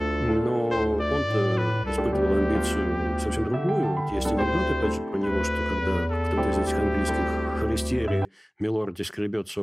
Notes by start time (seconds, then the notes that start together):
Already playing: D2 D3 A3 D4 F4 A4
0.29 A3 D4 F4 A4
0.70 D2 C5
1.00 D5
1.27 A2
1.57 B4
1.84 C2 A4
1.98 A3 D4 F4 G4
2.12 D2 D3 G3 B3 D4 G4
2.54 G3 B3 D4 F4
2.97 D2
3.54 D3 E5
3.69 G5
3.83 A5
3.97 B5
4.11 C2
4.25 G3 B3 D4 A4
4.38 D2 D3 A3 C4 E4 G4 C5
4.82 A3 C4 E4 A4
5.24 D2 B4
5.80 E2
6.11 A4
6.37 D2 D3 G3 C4 E4 G4
6.66 D2 G4
7.08 G3 C4 E4 A4
7.51 D2
8.08 G2 E5
8.22 G5